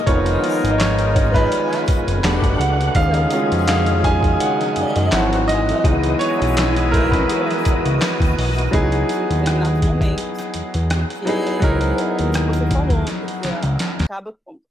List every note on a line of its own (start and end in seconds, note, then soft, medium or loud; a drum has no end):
0.00 2.18 F4 medium
0.06 0.37 F1 loud
0.06 2.22 D#3 medium
0.06 2.19 F3 medium
0.06 2.22 G#3 medium
0.06 2.20 B3 medium
0.06 2.22 B3 medium
0.06 1.83 D#4 medium
0.06 2.20 D#4 medium
0.06 1.83 F4 medium
0.06 1.83 A#4 medium
0.06 2.20 A#4 soft
0.06 0.74 C#5 loud
0.06 kick loud
0.06 closed hi-hat medium
0.26 closed hi-hat soft
0.44 closed hi-hat medium
0.64 1.48 G#1 loud
0.64 closed hi-hat medium
0.71 0.78 D#5 medium
0.78 1.30 C#5 medium
0.78 snare loud
0.78 clap medium
0.78 closed hi-hat medium
0.99 closed hi-hat soft
1.16 kick medium
1.16 closed hi-hat medium
1.34 2.55 B4 loud
1.34 kick medium
1.34 closed hi-hat soft
1.52 closed hi-hat medium
1.73 snare soft
1.73 closed hi-hat soft
1.88 1.96 F#1 soft
1.88 kick loud
1.88 closed hi-hat medium
2.07 2.21 F#1 medium
2.07 closed hi-hat medium
2.23 2.40 E1 loud
2.23 2.73 G3 medium
2.23 2.95 G3 medium
2.23 2.73 A3 soft
2.23 2.95 A3 medium
2.23 2.58 B3 medium
2.23 2.58 D4 medium
2.23 2.73 D4 soft
2.23 2.95 D4 medium
2.23 2.73 F#4 medium
2.23 2.58 G4 medium
2.23 2.95 F#5 medium
2.23 snare loud
2.23 clap medium
2.23 closed hi-hat medium
2.42 2.56 G1 medium
2.42 kick medium
2.42 closed hi-hat soft
2.59 2.90 C#2 medium
2.59 2.96 F#5 medium
2.59 closed hi-hat medium
2.81 closed hi-hat soft
2.95 3.26 D#2 loud
2.95 5.11 C#3 medium
2.95 5.11 D#3 medium
2.95 5.11 G#3 medium
2.95 4.73 C#4 medium
2.95 5.11 D#4 medium
2.95 4.73 F4 medium
2.95 4.73 G#4 medium
2.95 3.66 F5 loud
2.95 kick loud
2.95 closed hi-hat medium
3.14 closed hi-hat soft
3.31 4.37 G#3 medium
3.31 4.37 C#4 medium
3.31 4.37 F4 medium
3.31 4.36 F#4 medium
3.31 closed hi-hat medium
3.52 4.36 F2 medium
3.52 closed hi-hat medium
3.67 4.05 F5 medium
3.67 snare loud
3.67 clap medium
3.67 closed hi-hat medium
3.86 closed hi-hat medium
4.04 4.41 G#5 medium
4.04 kick medium
4.04 closed hi-hat medium
4.23 kick medium
4.23 closed hi-hat soft
4.40 5.10 F#5 medium
4.40 closed hi-hat medium
4.61 snare soft
4.61 closed hi-hat soft
4.76 4.84 F#2 soft
4.76 closed hi-hat medium
4.96 5.10 F#2 loud
4.96 closed hi-hat soft
5.11 5.73 G#1 loud
5.11 8.70 E3 medium
5.11 5.47 F#3 medium
5.11 5.81 F#3 soft
5.11 5.47 C4 medium
5.11 5.84 C4 medium
5.11 5.81 C4 medium
5.11 5.82 E4 medium
5.11 5.47 F#4 medium
5.11 8.70 F#4 medium
5.11 5.49 F#5 medium
5.11 snare loud
5.11 clap medium
5.11 closed hi-hat medium
5.33 closed hi-hat soft
5.48 6.22 D#5 loud
5.48 closed hi-hat medium
5.69 closed hi-hat soft
5.84 6.15 C#2 loud
5.84 6.89 E3 medium
5.84 6.89 F#3 soft
5.84 8.33 G#3 medium
5.84 8.33 B3 medium
5.84 6.89 B3 medium
5.84 8.71 B3 medium
5.84 6.89 D#4 medium
5.84 8.33 E4 medium
5.84 8.71 D#5 medium
5.84 kick loud
5.84 closed hi-hat medium
6.03 closed hi-hat soft
6.19 6.94 C#5 loud
6.19 closed hi-hat medium
6.41 7.25 B1 medium
6.41 closed hi-hat medium
6.57 snare loud
6.57 clap medium
6.57 closed hi-hat loud
6.76 closed hi-hat medium
6.91 7.12 A#4 medium
6.91 kick medium
6.91 closed hi-hat medium
7.11 8.33 B4 medium
7.11 kick medium
7.11 snare soft
7.11 closed hi-hat soft
7.29 closed hi-hat medium
7.51 snare soft
7.51 closed hi-hat soft
7.65 7.74 C#2 soft
7.65 kick medium
7.65 closed hi-hat medium
7.86 7.99 C#2 medium
7.86 closed hi-hat medium
8.01 snare loud
8.01 clap loud
8.01 closed hi-hat medium
8.20 8.35 D#2 medium
8.20 kick loud
8.20 closed hi-hat soft
8.38 8.68 B1 medium
8.38 open hi-hat medium
8.58 closed hi-hat soft
8.71 9.04 C#2 medium
8.71 10.01 F#3 medium
8.71 10.01 B3 medium
8.71 10.01 D#4 medium
8.71 10.02 E4 medium
8.71 10.02 G#4 medium
8.71 kick loud
8.71 closed hi-hat medium
8.92 closed hi-hat soft
9.09 closed hi-hat medium
9.30 10.15 D#2 medium
9.30 closed hi-hat soft
9.46 cross-stick loud
9.46 closed hi-hat medium
9.65 closed hi-hat soft
9.82 kick medium
9.82 closed hi-hat medium
10.01 kick medium
10.01 closed hi-hat soft
10.18 closed hi-hat medium
10.39 cross-stick soft
10.39 closed hi-hat soft
10.54 10.62 E2 soft
10.54 closed hi-hat medium
10.74 11.05 E2 medium
10.74 closed hi-hat soft
10.90 cross-stick loud
10.90 closed hi-hat medium
11.10 closed hi-hat soft
11.25 11.58 F#3 medium
11.25 11.58 B3 medium
11.25 11.59 D#4 medium
11.25 11.59 E4 medium
11.25 closed hi-hat medium
11.29 11.60 G#4 medium
11.47 closed hi-hat soft
11.60 11.93 C#2 loud
11.60 12.89 F#3 medium
11.60 12.90 B3 medium
11.60 12.90 D#4 medium
11.60 12.91 E4 medium
11.60 12.91 A#4 loud
11.60 kick loud
11.60 closed hi-hat medium
11.81 closed hi-hat soft
11.98 closed hi-hat medium
12.19 13.04 D#2 medium
12.19 closed hi-hat soft
12.34 cross-stick loud
12.34 closed hi-hat medium
12.53 closed hi-hat soft
12.71 kick medium
12.71 closed hi-hat medium
12.90 kick medium
12.90 closed hi-hat soft
13.07 snare soft
13.07 closed hi-hat medium
13.28 closed hi-hat soft
13.43 13.52 C#2 soft
13.43 snare medium
13.43 closed hi-hat medium
13.63 13.77 C#2 medium
13.63 closed hi-hat soft
13.79 snare medium
13.79 closed hi-hat medium
13.99 14.07 D#2 medium
13.99 snare medium
13.99 closed hi-hat soft